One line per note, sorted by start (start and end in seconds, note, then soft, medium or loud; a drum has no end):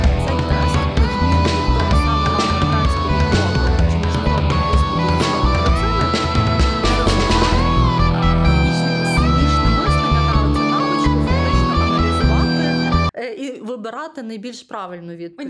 0.00 0.23 E1 medium
0.00 1.87 E3 medium
0.00 0.76 B3 medium
0.00 3.75 B3 medium
0.00 kick loud
0.00 floor tom medium
0.05 1.22 E2 medium
0.05 1.90 G3 medium
0.05 5.63 D4 medium
0.28 1.45 E4 medium
0.28 floor tom medium
0.39 floor tom medium
0.39 mid tom medium
0.50 0.89 D2 medium
0.50 0.98 G3 medium
0.50 0.75 B4 medium
0.62 floor tom medium
0.74 1.22 D4 medium
0.74 0.81 C#5 medium
0.74 floor tom medium
0.74 mid tom medium
0.97 1.07 D2 medium
0.97 1.69 G3 medium
0.97 1.88 B4 medium
0.97 kick loud
0.97 floor tom medium
1.21 1.59 E2 medium
1.21 2.63 D4 medium
1.32 floor tom medium
1.45 1.92 E4 medium
1.45 snare medium
1.45 mid tom medium
1.68 1.77 B1 medium
1.68 1.93 G3 medium
1.80 floor tom medium
1.91 2.01 D2 loud
1.91 3.10 D3 medium
1.91 3.78 F#3 medium
1.91 3.77 A3 medium
1.91 2.85 D5 medium
1.91 kick loud
1.91 floor tom medium
2.04 2.23 D2 medium
2.17 3.31 F#4 medium
2.26 floor tom medium
2.26 mid tom medium
2.39 2.85 A3 medium
2.39 snare medium
2.50 floor tom medium
2.62 2.81 D3 medium
2.62 3.08 B3 medium
2.62 floor tom medium
2.62 mid tom medium
2.72 floor tom medium
2.85 3.55 A3 medium
2.85 3.07 C#5 loud
2.85 kick loud
2.85 floor tom medium
2.97 floor tom medium
3.09 3.28 D2 medium
3.09 4.50 B3 medium
3.09 3.31 B4 medium
3.20 floor tom medium
3.32 3.52 F#2 medium
3.32 3.79 F#4 medium
3.32 3.64 F#5 medium
3.32 snare medium
3.32 mid tom medium
3.55 3.75 B1 medium
3.55 3.79 A3 medium
3.55 kick medium
3.55 mid tom medium
3.67 floor tom medium
3.79 3.98 E2 medium
3.79 4.97 E2 medium
3.79 7.51 E3 medium
3.79 5.65 G3 medium
3.79 7.51 B3 medium
3.79 kick loud
3.79 floor tom medium
4.03 5.21 E4 medium
4.03 floor tom medium
4.15 floor tom medium
4.15 mid tom medium
4.26 4.65 D2 loud
4.26 4.73 G3 medium
4.26 4.33 B4 medium
4.38 floor tom medium
4.50 4.96 D4 medium
4.50 4.99 C#5 medium
4.50 floor tom medium
4.50 mid tom medium
4.73 4.82 D2 medium
4.73 5.44 G3 medium
4.73 kick loud
4.73 floor tom medium
4.95 5.34 E3 medium
4.95 5.67 D4 medium
4.95 5.22 B4 medium
5.09 floor tom medium
5.20 5.92 E4 medium
5.20 5.45 C#5 medium
5.20 snare medium
5.20 mid tom medium
5.43 5.53 B1 medium
5.43 5.67 G3 medium
5.43 5.68 D5 medium
5.55 floor tom medium
5.66 5.76 A1 loud
5.66 6.85 A2 medium
5.66 7.52 A3 medium
5.66 7.52 E4 medium
5.66 7.04 E5 loud
5.66 kick loud
5.66 floor tom medium
5.78 5.97 A1 medium
5.92 7.06 E4 medium
6.01 floor tom medium
6.01 mid tom medium
6.14 6.60 A3 medium
6.14 snare medium
6.24 floor tom medium
6.35 6.56 A2 medium
6.35 6.84 B3 medium
6.35 floor tom medium
6.35 mid tom medium
6.47 floor tom medium
6.59 7.29 A3 medium
6.59 kick loud
6.59 snare medium
6.84 7.05 G1 medium
6.84 7.54 B3 medium
6.84 7.07 D5 medium
6.84 snare medium
7.06 7.27 F#1 medium
7.06 7.54 E4 medium
7.06 7.30 C#5 medium
7.06 snare medium
7.18 snare medium
7.30 7.51 E1 medium
7.30 7.54 A3 medium
7.30 7.52 B4 medium
7.30 snare medium
7.42 snare medium
7.52 7.72 E1 loud
7.52 9.39 E2 medium
7.52 13.09 E3 medium
7.52 9.39 G3 medium
7.52 9.39 B3 medium
7.52 11.25 E4 medium
7.52 7.97 C#5 medium
7.57 9.39 B2 medium
7.57 9.42 E3 loud
7.77 7.86 B1 medium
7.99 8.09 E1 medium
7.99 8.06 D5 loud
8.22 8.43 E1 medium
8.22 8.29 E5 medium
8.45 8.66 C#2 loud
8.45 9.18 G5 loud
9.17 9.36 C#2 medium
9.17 9.84 E5 medium
9.39 9.60 D2 loud
9.39 11.26 D3 medium
9.39 11.25 A3 medium
9.39 11.27 A3 medium
9.39 11.26 D4 medium
9.44 11.28 D4 medium
9.65 9.74 A1 loud
9.86 9.97 D2 medium
9.86 10.33 D5 loud
10.11 10.30 D2 medium
10.33 10.54 C#2 loud
10.33 10.40 C#5 loud
10.56 10.79 D5 medium
10.80 11.05 C#5 medium
11.04 11.25 D2 loud
11.04 11.11 B4 medium
11.26 13.09 E2 medium
11.26 11.48 E2 loud
11.26 13.09 B2 medium
11.26 13.09 G3 medium
11.26 13.09 B3 medium
11.26 13.09 E4 medium
11.26 11.74 C#5 medium
11.31 13.09 E3 medium
11.53 11.62 B1 loud
11.74 11.85 E2 medium
11.74 11.98 D5 medium
11.99 12.18 E2 medium
11.99 12.20 E5 medium
12.21 12.42 C#2 loud
12.21 12.87 G5 loud
12.92 13.09 E2 medium
12.92 13.09 D5 medium